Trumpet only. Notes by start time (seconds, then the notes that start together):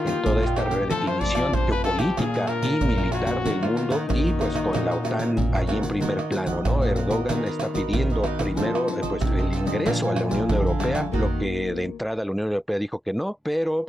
Already playing: F4
0.57 G4
0.90 A4
1.08 C5
1.20 D5
1.54 C5
1.72 B4
1.85 A4
2.00 G4
2.19 G#4
2.48 A#4
3.12 F#4
3.64 F4
3.93 D#4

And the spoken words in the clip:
en toda esta redefinición geopolítica y militar del mundo y pues con la OTAN ahí en primer plano, ¿no? Erdogan está pidiendo primero eh, pues el ingreso a la Unión Europea, lo que de entrada la Unión Europea dijo que no, pero